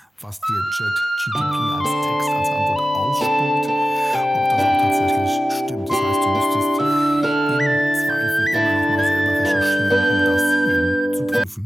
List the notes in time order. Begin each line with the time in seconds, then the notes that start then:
0.43 E6
0.60 F6
1.32 D3 D6
1.41 E6
1.47 D6 E6
1.80 C4 C6
1.85 D4 A4
2.28 A5
2.76 B5
3.21 C4 D4 A4 A5
3.66 C4 A5
4.13 C3 G5
4.58 D4 E4 G4
5.90 D4 E4 G4 C6
6.35 D4
6.79 D3 E6
7.23 D4 E4 A4 F6
7.60 B6
7.66 A6
8.09 G6
8.47 B6
8.54 D4 E4 A4 A6
8.98 D4 A6
9.44 G2 G6
9.90 B3 D4 B4
11.32 B3 D4 B4 G6